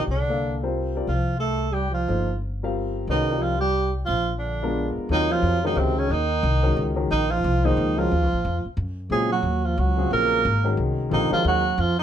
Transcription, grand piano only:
0.29 0.60 A#3 soft
0.29 0.61 D4 soft
0.29 0.61 A4 soft
0.29 0.61 D5 medium
0.29 0.61 F5 medium
0.63 0.94 G3 medium
0.63 0.94 C4 medium
0.63 0.94 F4 medium
0.63 0.94 A#4 medium
0.63 0.94 C5 medium
0.95 1.07 G3 medium
0.95 1.07 C4 soft
0.95 1.08 F4 medium
0.95 1.08 A#4 medium
0.95 1.08 D5 medium
2.08 2.27 F3 soft
2.08 2.27 A#3 soft
2.08 2.27 D#4 soft
2.08 2.27 A4 soft
2.08 2.27 C5 medium
2.63 3.07 G3 medium
2.63 3.07 C4 medium
2.63 3.07 F4 medium
2.63 3.07 A#4 medium
2.63 3.07 F5 medium
3.09 3.28 G#3 medium
3.09 3.28 C#4 medium
3.09 3.28 F#4 medium
3.09 3.28 B4 medium
3.09 3.28 D#5 medium
3.30 3.59 G3 medium
3.30 3.59 C4 soft
3.30 3.60 F4 medium
3.30 3.59 A#4 medium
3.30 3.59 D5 medium
4.63 5.07 G#3 medium
4.63 5.07 B3 medium
4.63 5.07 D4 medium
4.63 5.07 F4 medium
4.63 5.07 A#4 medium
5.10 5.60 C3 medium
5.10 5.60 F#3 medium
5.10 5.60 F4 medium
5.10 5.60 A#4 medium
5.10 5.60 C#5 medium
5.64 6.07 D#3 medium
5.64 6.07 G#3 medium
5.64 6.08 C#4 medium
5.64 6.08 F#4 medium
5.64 6.08 A#4 medium
6.62 6.94 D#3 medium
6.62 6.95 G#3 medium
6.62 6.95 C#4 medium
6.62 6.95 F#4 medium
6.62 6.95 A#4 medium
6.96 7.08 D#3 medium
6.96 7.08 G#3 medium
6.96 7.08 C#4 medium
6.96 7.08 F#4 medium
6.96 7.09 A#4 medium
7.64 7.95 F3 medium
7.64 7.96 A#3 medium
7.64 7.96 D#4 medium
7.64 7.96 G#4 medium
7.64 7.96 C5 medium
7.97 8.09 D#3 medium
7.97 8.09 G#3 medium
7.97 8.09 C#4 medium
7.97 8.09 F#4 medium
7.97 8.09 A#4 medium
9.11 9.29 C#3 medium
9.11 9.29 F#3 medium
9.11 9.30 C4 medium
9.11 9.30 F4 medium
9.11 9.30 G#4 medium
9.97 10.41 C#3 medium
9.97 10.41 F#3 medium
9.97 10.42 C4 medium
9.97 10.42 F4 medium
9.97 10.41 G#4 medium
10.64 11.08 D#3 medium
10.64 11.08 G#3 medium
10.64 11.08 C#4 medium
10.64 11.08 F#4 medium
10.64 11.09 A#4 medium
11.10 11.29 D3 medium
11.10 11.29 G3 medium
11.10 11.29 C4 medium
11.10 11.29 F4 medium
11.10 11.30 A4 medium
11.30 11.60 D#3 medium
11.30 11.60 G#3 medium
11.30 11.60 C#4 medium
11.30 11.60 F#4 medium
11.30 11.61 A#4 medium

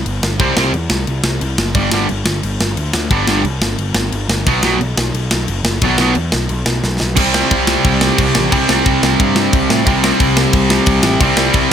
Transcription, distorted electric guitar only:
0.40 0.53 C3 medium
0.40 0.53 G3 medium
0.40 0.54 C4 loud
0.57 0.70 C3 loud
0.57 0.71 G3 loud
0.57 0.71 C4 loud
1.75 1.89 G2 medium
1.75 1.89 D3 medium
1.75 1.89 G3 loud
1.93 2.06 G2 medium
1.93 2.06 D3 loud
1.93 2.06 G3 loud
3.11 3.24 G2 medium
3.11 3.24 D3 loud
3.11 3.25 G3 loud
3.28 3.41 G2 medium
3.28 3.41 D3 loud
3.28 3.42 G3 loud
4.47 4.60 B2 loud
4.47 4.60 F#3 medium
4.47 4.60 B3 loud
4.64 4.77 B2 loud
4.64 4.77 F#3 loud
4.64 4.78 B3 loud
5.83 5.96 B2 medium
5.83 5.96 F#3 loud
5.83 5.96 B3 loud
6.00 6.13 B2 medium
6.00 6.13 F#3 loud
6.00 6.13 B3 loud
7.16 8.51 C3 medium
7.16 8.53 G3 loud
7.16 8.54 C4 loud
8.51 9.85 C3 loud
8.51 9.87 G3 loud
8.51 9.88 C4 loud
9.85 11.19 C3 loud
9.85 11.20 G3 loud
9.85 11.24 C4 loud
11.21 11.73 C3 loud
11.21 11.73 G3 loud
11.21 11.73 C4 loud

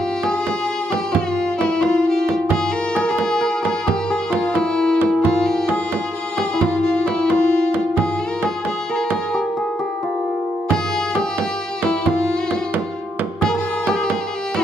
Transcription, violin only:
0.00 0.24 G4 medium
0.23 0.92 G#4 medium
0.91 1.14 G4 medium
1.12 1.58 F4 medium
1.58 1.83 E4 medium
1.82 2.09 F4 medium
2.10 2.31 G4 medium
2.50 2.73 G#4 medium
2.72 3.10 A#4 medium
3.09 3.63 G#4 medium
3.63 3.88 G#4 medium
3.87 4.13 G4 medium
4.11 4.33 G#4 medium
4.32 4.57 F4 medium
4.55 5.07 E4 medium
5.23 5.48 F4 medium
5.46 5.69 G4 medium
5.68 6.13 G#4 medium
6.13 6.62 G#4 medium
6.61 6.83 F4 medium
6.83 7.09 F4 medium
7.07 7.31 E4 medium
7.30 7.80 F4 medium
7.97 8.21 G#4 medium
8.19 8.46 A#4 medium
8.45 8.65 G#4 medium
8.66 8.91 G#4 medium
8.89 8.97 A#4 medium
8.95 9.05 G#4 medium
9.04 9.34 A#4 medium
10.70 11.10 G#4 medium
11.10 11.16 G#4 medium
11.14 11.86 G4 medium
11.84 12.08 E4 medium
12.07 12.97 F4 medium
13.42 13.55 G#4 medium
13.57 13.88 G#4 medium
13.87 13.97 G4 medium
13.96 14.05 G#4 medium
14.03 14.13 G4 medium
14.11 14.22 G#4 medium
14.20 14.28 G4 medium
14.27 14.36 G#4 medium
14.35 14.57 G4 medium
14.56 14.63 E4 medium

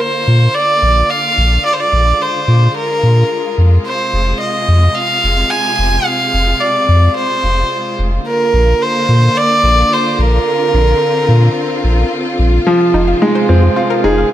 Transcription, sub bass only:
0.27 0.48 A#2 medium
0.82 1.03 A#1 medium
1.38 1.58 A#1 medium
1.93 2.13 A#1 medium
2.48 2.68 A#2 medium
3.03 3.23 A#2 medium
3.58 3.78 F2 medium
4.13 4.33 F1 medium
4.68 4.88 F2 medium
5.24 5.44 F1 medium
5.79 5.99 F1 medium
6.34 6.54 F1 medium
6.89 7.09 F2 medium
7.43 7.64 F1 medium
7.99 8.19 F1 medium
8.53 8.74 A#1 loud
9.09 9.29 A#2 medium
9.63 9.84 A#1 medium
10.19 10.39 A#1 medium
10.74 10.94 A#1 medium
11.28 11.49 A#2 medium
11.84 12.04 A#1 medium
12.39 12.59 A#1 medium
12.94 13.14 F1 loud
13.49 13.69 F2 medium
14.04 14.24 F1 medium

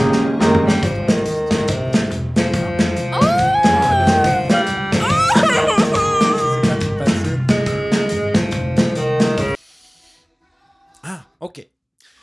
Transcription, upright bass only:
0.00 0.34 C#2 medium
0.40 0.62 F#1 loud
0.66 0.80 G1 medium
0.83 1.19 G#1 medium
1.25 1.62 D#2 medium
1.69 1.90 C2 medium
1.94 2.08 G#1 medium
2.10 2.47 E1 loud
2.54 2.90 F2 loud
2.96 3.33 C2 medium
3.39 3.61 D#2 medium
3.65 3.83 F2 medium
3.82 4.18 F#1 loud
4.24 4.61 G1 loud
4.68 5.04 C#2 medium
5.10 5.32 A#1 medium
5.35 5.50 G1 medium
5.52 5.89 D2 medium
5.95 6.32 D#2 loud
6.38 6.60 C2 medium
6.64 6.78 A#1 medium
6.81 7.03 G#1 medium
7.06 7.21 F#1 medium
7.24 7.60 C2 medium
7.66 8.11 C#2 loud
8.10 8.46 G#1 medium
8.52 8.74 F1 medium
8.78 8.92 A1 loud
8.95 9.31 C2 medium
9.38 9.55 C#2 loud

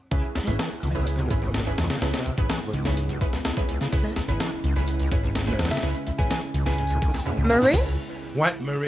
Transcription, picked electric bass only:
0.11 0.20 C#2 loud
0.47 0.56 G#1 loud
0.83 1.26 C#2 medium
1.31 1.73 G#1 medium
1.78 1.87 E2 medium
2.02 2.11 C#2 loud
2.38 2.47 G#1 loud
2.73 3.16 C#2 medium
3.93 4.02 C#2 loud
4.28 4.37 G#1 loud
4.64 5.07 C#2 medium
5.12 5.54 G#1 medium
5.59 5.68 E2 medium
5.83 5.92 C#2 loud
6.19 6.28 G#1 loud
6.54 6.97 C#2 medium
7.37 7.46 C#2 loud
7.73 7.95 C#2 loud

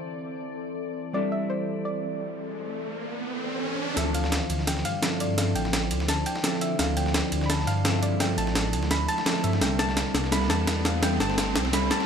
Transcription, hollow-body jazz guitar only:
0.00 1.13 E3 medium
0.00 1.12 G3 medium
0.00 1.12 C4 medium
0.00 1.12 D4 medium
0.00 1.13 A4 medium
1.13 3.94 G3 medium
1.13 3.95 C4 medium
1.13 3.95 D4 medium
1.13 3.95 E4 medium
1.13 3.95 A4 medium
3.96 5.01 E3 medium
3.96 5.00 F3 medium
3.96 5.00 C4 medium
3.96 5.01 D4 medium
3.96 5.01 A4 medium
5.02 5.36 F3 medium
5.02 5.36 C4 medium
5.02 5.36 D4 medium
5.02 5.36 E4 medium
5.02 5.36 A4 medium
5.37 6.41 F3 medium
5.37 6.42 C4 medium
5.37 6.42 D4 medium
5.37 6.42 E4 medium
5.37 6.42 A4 medium
6.43 6.77 F3 medium
6.43 6.77 C4 medium
6.43 6.77 D4 medium
6.43 6.77 E4 medium
6.43 6.77 A4 medium
6.78 7.83 F3 medium
6.78 7.83 C4 medium
6.78 7.83 D4 medium
6.78 7.83 E4 medium
6.78 7.84 A4 medium
7.84 8.18 F3 medium
7.84 8.18 C4 medium
7.84 8.18 D4 medium
7.84 8.18 E4 medium
7.84 8.19 A4 medium
8.19 9.24 F3 medium
8.19 9.24 C4 medium
8.19 9.24 D4 medium
8.19 9.24 E4 medium
8.19 9.25 A4 medium
9.25 9.59 F3 medium
9.25 9.59 C4 medium
9.25 9.59 D4 medium
9.25 9.60 E4 medium
9.25 9.60 A4 medium
9.60 10.30 G3 medium
9.60 10.30 C4 medium
9.60 10.31 D4 medium
9.60 10.31 E4 medium
9.60 10.31 A4 medium
10.31 11.00 G3 medium
10.31 11.01 C4 medium
10.31 11.01 D4 medium
10.31 11.02 E4 medium
10.31 11.02 A4 medium
11.02 11.71 G3 medium
11.02 11.71 C4 medium
11.02 11.72 D4 medium
11.02 11.72 E4 medium
11.02 11.72 A4 medium
11.72 12.06 G3 medium
11.72 12.06 C4 medium
11.72 12.06 D4 medium
11.72 12.06 E4 medium
11.72 12.06 A4 medium

